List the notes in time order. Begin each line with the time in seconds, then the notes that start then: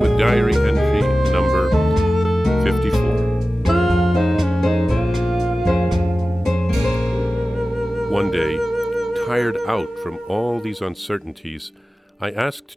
Already playing: G#3 C#4 F#4 G#4 G#5
0.04 A#1 A#2, kick, closed hi-hat
0.27 G#3 C#4 F#4 G#5, closed hi-hat
0.31 G#4
0.51 C#2 A#5, cross-stick, closed hi-hat
0.55 A#4
0.75 A#3 D#4 G4 G#4 G#5, closed hi-hat
1.00 C2 C3 C5 C6, kick, closed hi-hat
1.25 cross-stick, closed hi-hat
1.49 closed hi-hat
1.71 D#2 A3 D#4 A4 A5, kick, closed hi-hat
1.96 F2 F3, kick, cross-stick, closed hi-hat
2.20 A5, closed hi-hat
2.25 A4
2.44 C2 A3 D#4 F#4 A#4 A#5, closed hi-hat
2.69 A4 A5, closed hi-hat
2.93 A#1 A#3 C#4 G#4 C5 G#5, kick, cross-stick, closed hi-hat
3.17 closed hi-hat
3.41 closed hi-hat
3.65 F2 C#4 F4 G#4 C5 F5, kick, cross-stick, closed hi-hat
3.90 F2 F3, kick, closed hi-hat
4.14 C#4 D#4 G#4 C5 D#5, closed hi-hat
4.38 F2 C#5, cross-stick, closed hi-hat
4.43 C#4
4.63 C#4 G#4 C5 D#5, closed hi-hat
4.67 D#4
4.88 A#1 A#3 C#4 F4 G#4 C5 F5, kick, closed hi-hat
5.14 cross-stick, closed hi-hat
5.39 closed hi-hat
5.65 F2 C#4 G#4 C5, kick, closed hi-hat
5.91 F2 F3, kick, cross-stick, closed hi-hat
6.19 closed hi-hat
6.45 F2 C#4 G#4 C5, closed hi-hat
6.69 A#1 A#3 A#5, crash
6.73 C#4 A#4, kick
6.79 G#4
6.84 C5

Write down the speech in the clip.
with diary entry number 54. One day, tired out from all these uncertainties, I asked